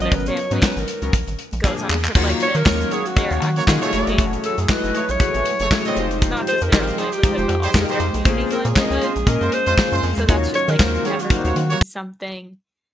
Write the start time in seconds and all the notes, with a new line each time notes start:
Already playing: F#3 B3 C#4 A#4
0.00 A1 D#5, closed hi-hat, shaker
0.11 G#1 B4, kick, closed hi-hat, shaker
0.26 C#5, closed hi-hat, shaker
0.37 closed hi-hat
0.51 G#2 F#3 B3 C#4 D#4 B4, closed hi-hat, shaker
0.62 kick, snare, clap, shaker
0.76 G#1 A#4, closed hi-hat, shaker
0.88 closed hi-hat, shaker
1.02 C#2 F#3 B3 C#4 A#4, closed hi-hat, shaker
1.13 A#1, kick, closed hi-hat, shaker
1.27 G#1, closed hi-hat, shaker
1.39 closed hi-hat
1.52 A#1, closed hi-hat, shaker
1.64 F3 A#3 D4 G#4, kick, clap, shaker
1.78 shaker
1.89 E2, clap, shaker
2.04 clap, shaker
2.15 D#2 D#3 F#3 A#3 C#4 D#4 F4 F#4 C#5 F5, kick, crash, shaker
2.30 closed hi-hat, shaker
2.40 C#5, closed hi-hat, shaker
2.55 D#3 A#4, closed hi-hat, shaker
2.66 D#2 A#3 D#4 F4 F#4 C#5, kick, snare, clap, shaker
2.80 closed hi-hat, shaker
2.91 A#3 F#4 G#4 C#5, closed hi-hat, shaker
3.06 F#4, closed hi-hat, shaker
3.17 A#3 D#4 F#4 C#5 F5, kick, closed hi-hat, shaker
3.31 D#2 A#3 F#4 C#5, closed hi-hat, shaker
3.42 D#3, closed hi-hat
3.56 A#3 F#4 C#5, closed hi-hat, shaker
3.67 D#3 A#3 D#4 F4 F#4 G#4, kick, snare, clap, shaker
3.82 A3 G#4 C#5, closed hi-hat, shaker
3.93 F#1 F#3 A3 E4 F#4 G#4 C#5, closed hi-hat, shaker
4.07 G1, closed hi-hat, shaker
4.18 F#1, kick, closed hi-hat, shaker
4.33 closed hi-hat, shaker
4.44 A4, closed hi-hat, shaker
4.58 F#2 G#4, closed hi-hat, shaker
4.69 A3 E4 F#4 G#4 B4 D#5, kick, snare, clap, shaker
4.83 F#1, closed hi-hat, shaker
4.95 A3 G#4 C#5, closed hi-hat, shaker
5.09 A#1 C#5, closed hi-hat, shaker
5.20 A3 E4 F#4 G#4 B4, kick, closed hi-hat, shaker
5.34 G#1 A3 G#4 C#5, closed hi-hat, shaker
5.45 closed hi-hat
5.59 F#1 A3 G#4 C#5, closed hi-hat, shaker
5.71 A3 E4 F#4 G#4 C#5, kick, snare, clap, shaker
5.85 C4 G#4 D#5, shaker
5.96 F1 F3 G#3 D#4 F4 G4 C5, closed hi-hat, shaker
6.11 closed hi-hat, shaker
6.22 kick, closed hi-hat, shaker
6.36 closed hi-hat, shaker
6.47 C5, closed hi-hat, shaker
6.61 F2 A#4, closed hi-hat, shaker
6.72 G#1 G#3 D#4 F4 G4 C5, kick, snare, clap, shaker
6.87 closed hi-hat, shaker
6.98 G#3 G4 G#4 C5, closed hi-hat, shaker
7.12 G4, closed hi-hat, shaker
7.23 G#3 D#4 F4 G4 C5, kick, closed hi-hat, shaker
7.38 F1 G#3 G4 C5, closed hi-hat, shaker
7.49 F2, closed hi-hat
7.63 G#3 G4 C5, closed hi-hat, shaker
7.74 F2 G#3 D#4 F4 G4 A#4, kick, snare, clap, shaker
7.88 G#3 G4 C5, closed hi-hat, shaker
8.00 F2, closed hi-hat, shaker
8.14 B1, closed hi-hat, shaker
8.25 A#1 G#3 A#3 C#4 F4 G#4 C5, kick, closed hi-hat, shaker
8.40 shaker
8.51 A#4, closed hi-hat, shaker
8.65 A#2 G#4, closed hi-hat, shaker
8.76 A#3 C#4 F4 G#4 D#5, kick, snare, clap, shaker
8.90 C#2, closed hi-hat, shaker
9.01 G#3 F4 C5, closed hi-hat, shaker
9.16 A#1, closed hi-hat, shaker
9.27 A#2 A#3 C#4 F4 G#4 A#4 D#5, kick, closed hi-hat, shaker
9.41 F#2 G#3 F4 C5, closed hi-hat, shaker
9.52 C5, closed hi-hat
9.66 F2 G#3 F4 C5, closed hi-hat, shaker
9.77 A#3 C#4 F4 G#4 C5, kick, snare, clap, shaker
9.92 F#2 G#3 F4 C5, shaker
10.03 F2, open hi-hat, shaker
10.17 E2, closed hi-hat, shaker
10.28 D#2 D#3 F#3 A#3 C#4 D#4 F4 F#4 C#5 F5, kick, closed hi-hat, shaker
10.43 shaker
10.54 C#5, closed hi-hat, shaker
10.68 D#3 A#4, closed hi-hat, shaker
10.79 D#2 A#3 D#4 F4 F#4 C5, kick, snare, clap, shaker
10.95 shaker
11.05 A#3 F#4 G#4 C#5, closed hi-hat, shaker
11.19 F#4, closed hi-hat, shaker
11.30 A#3 D#4 F#4 C5 F5, kick, closed hi-hat, shaker
11.45 D#2 A#3 F#4 C#5, closed hi-hat, shaker
11.56 D#3, closed hi-hat
11.70 A#3 F#4 C#5, closed hi-hat, shaker